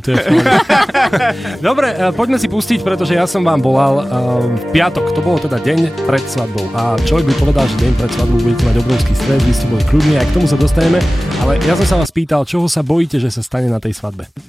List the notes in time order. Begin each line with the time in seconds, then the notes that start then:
0.54 G2 D3 F4 A#4, kick, closed hi-hat
0.74 closed hi-hat
0.84 kick
0.94 closed hi-hat
1.14 closed hi-hat
1.35 closed hi-hat
1.55 kick, closed hi-hat
1.75 closed hi-hat
1.95 closed hi-hat
2.15 kick, closed hi-hat
2.35 closed hi-hat
2.45 kick
2.55 closed hi-hat
2.75 closed hi-hat
2.96 closed hi-hat
3.16 kick, closed hi-hat
3.36 closed hi-hat
3.56 kick, closed hi-hat
3.76 D5, kick, closed hi-hat
3.96 closed hi-hat
4.06 kick
4.16 closed hi-hat
4.36 C5, closed hi-hat
4.57 closed hi-hat
4.77 kick, closed hi-hat
4.97 A#4, closed hi-hat
5.17 closed hi-hat
5.37 kick, closed hi-hat
5.57 closed hi-hat
5.68 kick
5.77 closed hi-hat
5.98 G4, closed hi-hat
6.18 closed hi-hat
6.38 kick, closed hi-hat
6.58 closed hi-hat
6.78 closed hi-hat
6.98 G2 D3 A#3 F4 A#4 D5, kick, snare, closed hi-hat, riser
7.18 closed hi-hat
7.29 snare
7.39 kick, closed hi-hat
7.59 A3 A4, snare, closed hi-hat
7.79 kick, snare, closed hi-hat
7.99 closed hi-hat
8.09 snare
8.19 F3 F4, kick, closed hi-hat
8.39 closed hi-hat
8.59 kick, snare, closed hi-hat
8.80 closed hi-hat
8.90 snare
9.00 kick, closed hi-hat
9.20 A3 A4, snare, closed hi-hat
9.40 kick, snare, closed hi-hat
9.60 closed hi-hat
9.80 kick, closed hi-hat
10.00 snare, closed hi-hat
10.20 D4 G4 D5, kick, snare, closed hi-hat
10.41 closed hi-hat
10.61 kick, closed hi-hat
10.81 C4 C5, snare, closed hi-hat
11.01 kick, snare, closed hi-hat
11.21 closed hi-hat
11.31 snare
11.41 A#3 A#4, kick, closed hi-hat
11.61 snare, closed hi-hat
11.81 kick, snare, closed hi-hat
12.02 closed hi-hat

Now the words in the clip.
To je dobre, uh, poďme si pustiť, pretože ja som vám volal uh, v piatok. To bolo teda deň pred svadbou. A človek by povedal, že deň pred svadbou budete mať obrovský stres, vy ste boli kľudní, aj k tomu sa dostaneme. Ale ja som sa vás pýtal, čoho sa bojíte, že sa stane na tej svadbe.